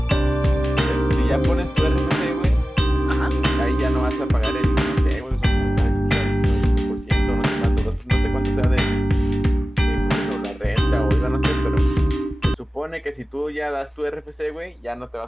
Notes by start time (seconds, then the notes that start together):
Already playing: D6
0.09 C2 D#3 C4 D4 G4 C5 D5 G5, kick, closed hi-hat
0.44 kick, closed hi-hat
0.64 closed hi-hat
0.77 A#3 C4 D4 D#4 G4 A#4, snare, clap, closed hi-hat
1.11 kick, closed hi-hat
1.30 D2 C4 C5
1.44 kick, closed hi-hat
1.64 muted fingered electric bass stroke
1.76 C2 C4 D4 D#4 G4, kick, closed hi-hat
1.98 closed hi-hat
2.11 snare, clap, closed hi-hat
2.44 A#1, kick, closed hi-hat
2.77 C2 C4 D4 D#4 G4, kick, closed hi-hat
3.12 closed hi-hat
3.31 closed hi-hat
3.43 C4 D4 D#4 G4, snare, clap, closed hi-hat
3.79 open hi-hat
4.11 closed hi-hat
4.30 kick
4.43 C4 D4 D#4 G4, closed hi-hat
4.64 C2, kick, closed hi-hat
4.77 snare, clap, closed hi-hat
4.97 kick, closed hi-hat
5.11 closed hi-hat
5.31 F#1
5.43 G1 G3 A#3 D4 G4, kick, closed hi-hat
5.78 kick, closed hi-hat
6.11 G3 A#3 D4 G4, snare, clap, closed hi-hat
6.44 kick, open hi-hat
6.63 A#1, kick, closed hi-hat
6.77 closed hi-hat
6.97 muted fingered electric bass stroke
7.10 G1 G3 A#3 D4 G4, kick, closed hi-hat
7.44 snare, clap, closed hi-hat
7.64 kick, closed hi-hat
7.78 F1, closed hi-hat
8.10 G1 G3 A#3 D4 G4, kick, closed hi-hat
8.45 closed hi-hat
8.64 kick
8.78 G3 A#3 D4 G4, snare, clap, closed hi-hat
9.11 kick, open hi-hat
9.32 closed hi-hat
9.44 kick, closed hi-hat
9.77 G3 A#3 D4 G4, kick, closed hi-hat
9.97 G1
10.11 snare, clap, closed hi-hat
10.32 closed hi-hat
10.45 closed hi-hat
10.64 A#1
10.76 C2 C4 D4 D#4 G4, kick, closed hi-hat
11.11 kick, closed hi-hat
11.43 C4 D4 D#4 G4, snare, clap, closed hi-hat
11.77 kick, open hi-hat
11.97 D2, kick, closed hi-hat
12.11 closed hi-hat
12.31 muted fingered electric bass stroke
12.43 C2 C4 D4 D#4 G4, kick, closed hi-hat